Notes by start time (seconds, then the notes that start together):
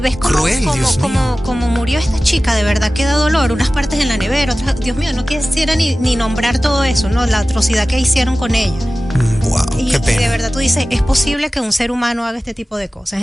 Already playing: F1 F2 F3 A3 C4 D#4 G4 A4 G5
0.07 closed hi-hat
0.22 A3, cabasa
0.38 finger snap, closed hi-hat, mid tom, cabasa
0.53 C4, closed hi-hat, cabasa
0.69 closed hi-hat
0.84 F2 A3, cabasa
0.99 closed hi-hat, cabasa
1.14 F1 F2 A4, kick, closed hi-hat, mid tom, cabasa
1.37 closed hi-hat
1.45 A3, cabasa
1.60 C2, closed hi-hat, cabasa
1.76 C4, finger snap, closed hi-hat, cabasa
1.91 closed hi-hat, mid tom
2.06 A3, kick, cabasa
2.21 kick, closed hi-hat, cabasa
2.37 C4, kick, closed hi-hat, cabasa
2.52 closed hi-hat
2.67 A3, mid tom, cabasa
2.83 finger snap, closed hi-hat, cabasa
2.98 C4, closed hi-hat, cabasa
3.01 cabasa
3.04 cabasa
3.06 cabasa
3.09 cabasa
3.11 cabasa
3.29 A3, cabasa
3.44 closed hi-hat, mid tom, cabasa
3.59 F1 F2 A4, kick, closed hi-hat, cabasa
3.90 A3, cabasa
4.05 closed hi-hat, cabasa
4.20 C4, finger snap, closed hi-hat, mid tom, cabasa
4.36 closed hi-hat
4.51 A3, kick, cabasa
4.66 kick, closed hi-hat, cabasa
4.82 C4, closed hi-hat, cabasa
4.97 mid tom
5.12 A3, cabasa
5.28 finger snap, closed hi-hat, cabasa
5.44 C4, closed hi-hat, cabasa
5.59 closed hi-hat
5.74 F2 A3, mid tom, cabasa
5.89 closed hi-hat, cabasa
6.04 F1 F2 A4, kick, closed hi-hat, cabasa
6.09 closed hi-hat
6.15 closed hi-hat
6.20 closed hi-hat
6.25 closed hi-hat
6.30 closed hi-hat
6.35 A3, cabasa
6.51 C2, closed hi-hat, mid tom, cabasa
6.66 C4, finger snap, closed hi-hat, cabasa
6.81 closed hi-hat
6.96 A3, kick, cabasa
7.12 kick, closed hi-hat, cabasa
7.27 C4, kick, closed hi-hat, mid tom, cabasa
7.42 closed hi-hat
7.58 A3, cabasa
7.73 finger snap, closed hi-hat, cabasa
7.88 C4, closed hi-hat, cabasa
8.04 closed hi-hat, mid tom
8.19 A3, cabasa
8.34 cabasa
8.49 F1 F2 G4, kick, closed hi-hat, cabasa
8.64 closed hi-hat, mid tom
8.80 A#3, cabasa
8.95 cabasa
9.10 D#4, finger snap, closed hi-hat, cabasa
9.16 finger snap
9.20 finger snap
9.25 closed hi-hat
9.41 A#3, kick, mid tom, cabasa
9.56 G4, kick, closed hi-hat, cabasa
9.72 D#4, closed hi-hat, cabasa
9.87 closed hi-hat
10.03 A#3, cabasa
10.13 A#4
10.18 finger snap, closed hi-hat, mid tom, cabasa
10.33 D#4, closed hi-hat, cabasa
10.48 closed hi-hat
10.64 F2 A#3, cabasa
10.79 closed hi-hat, cabasa
10.94 F1 F2 G4, kick, closed hi-hat, mid tom, cabasa
11.10 closed hi-hat
11.25 A#3, cabasa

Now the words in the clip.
ves cómo, Cruel, mío. cómo, cómo murió esta chica, de verdad que da dolor. Unas partes en la nevera, otras, Dios mío, no quisiera ni, ni nombrar todo eso, ¿no? La atrocidad que hicieron con ella. Mm, Wow, y, qué y pena. de verdad tú dices, es posible que un ser humano haga este tipo de cosas.